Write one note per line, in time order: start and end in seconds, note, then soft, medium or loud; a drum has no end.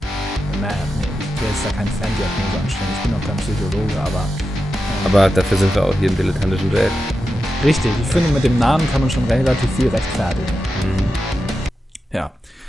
0.02 0.25 G1 medium
0.02 0.34 G2 medium
0.02 0.35 D3 loud
0.02 0.35 G3 loud
0.02 kick loud
0.02 open hi-hat medium
0.36 0.59 G1 medium
0.36 0.53 G2 medium
0.36 0.52 D3 medium
0.36 kick medium
0.54 0.68 G2 medium
0.54 0.69 D3 medium
0.69 1.15 B0 medium
0.69 1.00 G2 medium
0.69 1.00 D3 medium
0.69 snare loud
0.69 open hi-hat medium
1.03 1.20 G2 medium
1.03 1.19 D3 medium
1.03 kick medium
1.20 1.36 G2 medium
1.20 1.37 D3 medium
1.20 snare soft
1.36 1.59 C1 medium
1.36 1.68 C2 medium
1.36 1.69 G2 loud
1.36 1.69 C3 loud
1.36 open hi-hat medium
1.70 1.93 E1 medium
1.70 1.86 C2 medium
1.70 1.85 G2 medium
1.70 kick medium
1.86 2.03 C2 medium
1.86 2.04 G2 medium
2.03 2.27 F1 medium
2.03 2.35 F2 medium
2.03 2.36 C3 loud
2.03 2.36 F3 loud
2.03 snare loud
2.03 open hi-hat medium
2.37 2.60 F1 medium
2.37 2.52 F2 medium
2.37 2.52 C3 medium
2.37 2.53 F3 medium
2.55 2.71 F2 medium
2.55 2.72 C3 medium
2.71 2.94 G1 loud
2.71 3.03 G2 medium
2.71 3.03 D3 loud
2.71 3.04 G3 medium
2.71 kick loud
2.71 open hi-hat medium
3.05 3.28 E2 medium
3.05 3.21 G2 medium
3.05 3.21 D3 medium
3.05 kick medium
3.22 3.38 G2 medium
3.22 3.39 D3 medium
3.38 3.61 G1 medium
3.38 3.69 G2 medium
3.38 3.70 D3 medium
3.38 snare loud
3.38 open hi-hat medium
3.56 snare soft
3.72 3.95 E1 medium
3.72 3.89 G2 medium
3.72 3.88 D3 medium
3.72 kick medium
3.90 4.05 G2 medium
3.90 4.05 D3 medium
3.90 snare soft
4.05 4.28 G1 loud
4.05 4.37 G2 medium
4.05 4.37 D3 medium
4.05 open hi-hat medium
4.40 4.62 G1 medium
4.40 4.56 G2 medium
4.40 4.56 D3 medium
4.40 kick medium
4.57 4.73 G2 medium
4.57 4.73 D3 medium
4.73 4.96 G1 medium
4.73 5.05 G2 medium
4.73 5.06 D3 loud
4.73 5.06 G3 loud
4.73 snare loud
4.73 open hi-hat medium
5.06 5.29 G1 medium
5.06 5.22 G2 medium
5.06 5.22 D3 medium
5.06 5.23 G3 medium
5.24 5.40 G2 medium
5.24 5.40 D3 medium
5.40 5.64 G1 medium
5.40 5.73 G2 medium
5.40 5.73 D3 loud
5.40 5.73 G3 loud
5.40 kick loud
5.40 open hi-hat medium
5.75 5.98 G1 medium
5.75 5.91 G2 medium
5.75 5.90 D3 medium
5.75 kick medium
5.92 6.08 G2 medium
5.92 6.07 D3 medium
6.08 6.54 D1 medium
6.08 6.39 G2 medium
6.08 6.39 D3 medium
6.08 snare loud
6.08 open hi-hat medium
6.42 6.58 G2 medium
6.42 6.57 D3 medium
6.42 kick medium
6.58 6.75 G2 medium
6.58 6.75 D3 medium
6.75 6.99 D#1 loud
6.75 7.07 D#2 medium
6.75 7.07 A#2 medium
6.75 7.08 D#3 medium
6.75 open hi-hat medium
7.09 7.33 E1 medium
7.09 7.26 D#2 medium
7.09 7.26 A#2 medium
7.09 kick medium
7.27 7.43 D#2 medium
7.27 7.43 A#2 medium
7.43 7.67 F1 medium
7.43 7.75 F2 medium
7.43 7.75 C3 loud
7.43 7.76 F3 medium
7.43 snare medium
7.60 high tom medium
7.77 8.01 F1 medium
7.77 7.92 F2 medium
7.77 7.92 C3 medium
7.77 7.93 F3 medium
7.77 mid tom medium
7.95 8.11 F2 medium
7.95 8.11 C3 medium
7.95 floor tom medium
8.11 8.27 B0 medium
8.11 8.27 B1 loud
8.11 8.27 F#2 loud
8.11 11.69 B3 medium
8.11 11.69 F#4 medium
8.11 11.69 C#5 medium
8.11 11.69 D5 medium
8.11 kick loud
8.11 crash loud
8.29 8.44 B0 medium
8.29 8.46 B1 medium
8.29 8.45 F#2 medium
8.29 kick medium
8.45 8.61 B0 medium
8.45 8.62 B1 medium
8.45 8.62 F#2 medium
8.45 kick medium
8.45 ride medium
8.62 8.78 B0 medium
8.62 8.79 B1 medium
8.62 8.79 F#2 medium
8.62 kick medium
8.62 snare soft
8.79 8.95 F#1 medium
8.79 8.95 F#2 medium
8.79 8.96 C#3 loud
8.79 snare loud
8.79 ride loud
8.96 9.12 B0 medium
8.96 9.12 B1 medium
8.96 9.13 F#2 medium
8.96 kick loud
9.12 9.29 B0 medium
9.12 9.30 B1 medium
9.12 9.30 F#2 medium
9.12 kick medium
9.12 ride medium
9.29 9.45 B0 medium
9.29 9.47 B1 medium
9.29 9.47 F#2 medium
9.29 kick medium
9.46 9.62 B0 loud
9.46 9.63 B1 medium
9.46 9.64 F#2 medium
9.46 kick loud
9.46 ride loud
9.64 9.79 B0 medium
9.64 9.81 B1 medium
9.64 9.81 F#2 medium
9.64 kick medium
9.80 9.96 B0 medium
9.80 9.98 B1 medium
9.80 9.98 F#2 medium
9.80 kick medium
9.80 ride medium
9.97 10.13 E1 loud
9.97 10.14 E2 medium
9.97 10.14 B2 loud
9.97 kick loud
10.13 10.29 B0 medium
10.13 10.30 B1 medium
10.13 10.30 F#2 medium
10.13 snare loud
10.13 ride loud
10.31 10.47 B0 medium
10.31 10.48 B1 medium
10.31 10.48 F#2 medium
10.31 kick medium
10.48 10.64 B0 medium
10.48 10.64 B1 medium
10.48 10.64 F#2 medium
10.48 kick medium
10.48 ride medium
10.65 10.80 B0 loud
10.65 10.81 B1 medium
10.65 10.81 F#2 medium
10.65 kick loud
10.82 10.98 B0 medium
10.82 10.97 B1 medium
10.82 10.98 F#2 medium
10.82 kick medium
10.82 ride loud
10.98 11.14 B0 medium
10.98 11.15 B1 medium
10.98 11.16 F#2 medium
10.98 kick loud
11.15 11.31 A1 loud
11.15 11.31 A2 medium
11.15 11.32 E3 medium
11.15 kick loud
11.15 ride medium
11.32 11.48 B0 medium
11.32 11.47 B1 medium
11.32 11.48 F#2 medium
11.32 kick medium
11.32 snare soft
11.49 11.65 B0 medium
11.49 11.64 B1 medium
11.49 11.65 F#2 medium
11.49 snare loud
11.49 ride loud
11.66 11.69 B1 medium